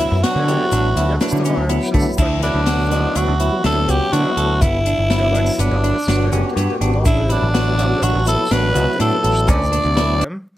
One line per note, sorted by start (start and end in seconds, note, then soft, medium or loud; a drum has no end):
0.00 0.21 F#3 medium
0.00 0.21 B3 medium
0.00 0.16 E4 medium
0.00 0.21 E4 medium
0.00 0.25 E4 medium
0.11 0.22 F#2 medium
0.23 0.45 F#3 medium
0.23 0.45 B3 medium
0.23 0.46 D4 medium
0.23 1.45 F#4 medium
0.23 0.40 F#4 medium
0.23 snare loud
0.23 closed hi-hat medium
0.35 0.56 D3 medium
0.47 1.14 F#3 medium
0.47 1.14 B3 medium
0.47 1.14 E4 medium
0.47 0.65 G4 medium
0.47 closed hi-hat medium
0.47 shaker soft
0.72 0.92 A1 loud
0.72 0.89 D4 medium
0.72 closed hi-hat medium
0.72 shaker medium
0.96 1.16 D2 medium
0.96 1.13 E4 medium
0.96 snare soft
0.96 closed hi-hat medium
0.96 shaker soft
1.21 1.65 F#3 medium
1.21 1.65 B3 medium
1.21 1.38 D4 medium
1.21 1.65 E4 loud
1.21 snare loud
1.21 closed hi-hat medium
1.21 shaker soft
1.32 1.53 D3 medium
1.45 1.62 C#4 medium
1.45 closed hi-hat medium
1.45 shaker soft
1.57 1.77 D2 medium
1.69 2.18 F#3 medium
1.69 2.18 B3 medium
1.69 1.86 B3 medium
1.69 2.18 E4 loud
1.69 closed hi-hat medium
1.94 2.04 D3 medium
1.94 2.11 A3 medium
1.94 kick medium
1.94 closed hi-hat medium
2.18 2.48 D2 medium
2.18 2.35 D4 medium
2.18 2.41 E4 medium
2.18 kick loud
2.18 crash medium
2.18 shaker medium
2.42 2.65 F#3 medium
2.42 2.65 B3 medium
2.42 3.18 D4 medium
2.42 2.59 E4 medium
2.42 2.65 E4 medium
2.42 closed hi-hat medium
2.42 shaker soft
2.54 3.05 D2 medium
2.66 2.89 F#3 medium
2.66 2.89 B3 medium
2.66 2.84 F#4 medium
2.66 2.89 F#4 medium
2.66 snare loud
2.66 closed hi-hat medium
2.66 shaker soft
2.91 3.35 F#3 medium
2.91 3.35 B3 medium
2.91 3.35 E4 medium
2.91 3.08 F#4 medium
2.91 closed hi-hat medium
2.91 shaker soft
3.16 3.26 D2 medium
3.16 3.32 D4 medium
3.16 3.65 F#4 medium
3.16 closed hi-hat medium
3.16 shaker medium
3.28 3.48 D2 medium
3.39 3.62 F#3 medium
3.39 3.62 B3 medium
3.39 3.62 E4 medium
3.39 3.57 E4 medium
3.39 closed hi-hat medium
3.64 3.84 D2 medium
3.64 3.86 F#3 medium
3.64 3.86 B3 medium
3.64 3.81 D4 medium
3.64 3.86 E4 medium
3.64 3.91 A4 loud
3.64 snare loud
3.64 closed hi-hat medium
3.88 3.98 C#2 medium
3.88 4.10 F#3 medium
3.88 4.10 B3 medium
3.88 4.10 C#4 medium
3.88 4.05 F#4 medium
3.88 4.14 G4 medium
3.88 closed hi-hat medium
3.88 shaker soft
4.12 4.23 D3 medium
4.12 4.61 F#3 medium
4.12 4.61 B3 medium
4.12 4.30 D4 medium
4.12 4.62 E4 medium
4.12 4.63 F#4 loud
4.12 closed hi-hat medium
4.12 shaker soft
4.37 4.63 D2 medium
4.37 4.54 A4 medium
4.37 closed hi-hat medium
4.62 4.92 G1 medium
4.62 4.78 B3 medium
4.62 5.61 E4 medium
4.62 kick medium
4.62 closed hi-hat medium
4.62 shaker medium
4.86 5.03 D4 medium
4.86 closed hi-hat medium
4.86 shaker soft
4.98 5.48 G1 medium
5.10 5.98 F#3 medium
5.10 5.98 B3 medium
5.10 5.98 E4 medium
5.10 5.27 E4 medium
5.10 snare loud
5.10 closed hi-hat medium
5.10 shaker soft
5.35 5.51 D4 medium
5.35 closed hi-hat medium
5.35 shaker soft
5.58 5.69 G1 medium
5.58 5.76 B3 medium
5.58 6.57 D4 medium
5.58 closed hi-hat medium
5.58 shaker medium
5.70 5.91 G1 medium
5.84 6.00 D4 medium
5.84 closed hi-hat medium
6.07 6.28 G1 medium
6.07 6.30 F#3 medium
6.07 6.30 B3 medium
6.07 6.25 D4 medium
6.07 6.30 F#4 medium
6.07 snare loud
6.07 closed hi-hat medium
6.32 6.42 F#1 loud
6.32 7.06 B3 medium
6.32 6.49 C#4 medium
6.32 7.05 F#4 medium
6.32 7.05 G4 medium
6.32 closed hi-hat medium
6.32 shaker soft
6.56 6.66 G2 medium
6.56 6.73 B3 medium
6.56 closed hi-hat medium
6.56 shaker soft
6.81 7.05 G#1 medium
6.81 6.98 D4 medium
6.81 closed hi-hat medium
7.05 7.36 A1 loud
7.05 7.22 D4 medium
7.05 7.33 E4 medium
7.05 kick loud
7.05 closed hi-hat medium
7.05 shaker medium
7.29 7.51 F#3 medium
7.29 7.52 B3 medium
7.29 8.05 D4 medium
7.29 7.46 E4 medium
7.29 7.52 E4 medium
7.29 closed hi-hat medium
7.29 shaker soft
7.42 7.92 A1 medium
7.54 7.76 F#3 medium
7.54 7.76 B3 medium
7.54 7.76 E4 medium
7.54 7.71 F#4 medium
7.54 snare loud
7.54 closed hi-hat medium
7.54 shaker soft
7.78 8.22 F#3 medium
7.78 8.22 B3 medium
7.78 7.95 F#4 medium
7.78 8.22 F#4 medium
7.78 closed hi-hat medium
7.78 shaker soft
8.02 8.12 A1 medium
8.02 8.19 D4 medium
8.02 8.27 F#4 medium
8.02 closed hi-hat medium
8.02 shaker medium
8.14 8.35 A1 medium
8.26 8.48 F#3 medium
8.26 8.49 B3 medium
8.26 8.49 E4 medium
8.26 8.44 E4 medium
8.26 8.54 A4 medium
8.26 snare soft
8.26 closed hi-hat medium
8.50 8.71 A1 medium
8.50 8.73 F#3 medium
8.50 8.73 B3 medium
8.50 8.68 D4 medium
8.50 8.73 F#4 medium
8.50 9.00 B4 loud
8.50 snare loud
8.50 closed hi-hat medium
8.75 8.85 C#2 medium
8.75 8.97 F#3 medium
8.75 8.97 B3 medium
8.75 8.97 E4 medium
8.75 8.92 F#4 medium
8.75 closed hi-hat medium
8.75 shaker soft
8.99 9.10 A2 medium
8.99 9.48 F#3 medium
8.99 9.48 B3 medium
8.99 9.16 D4 medium
8.99 9.48 E4 loud
8.99 9.51 A4 medium
8.99 closed hi-hat medium
8.99 shaker soft
9.23 9.48 A1 medium
9.23 9.40 A4 medium
9.23 closed hi-hat medium
9.48 9.78 D2 loud
9.48 9.65 C#4 medium
9.48 10.24 D5 loud
9.48 kick loud
9.48 closed hi-hat medium
9.48 shaker medium
9.72 9.89 D4 medium
9.72 closed hi-hat medium
9.72 shaker soft
9.84 10.24 D2 medium
9.96 10.24 F#3 medium
9.96 10.24 B3 medium
9.96 10.13 E4 medium
9.96 10.24 E4 medium
9.96 snare loud
9.96 closed hi-hat medium
10.21 10.24 D4 medium
10.21 closed hi-hat medium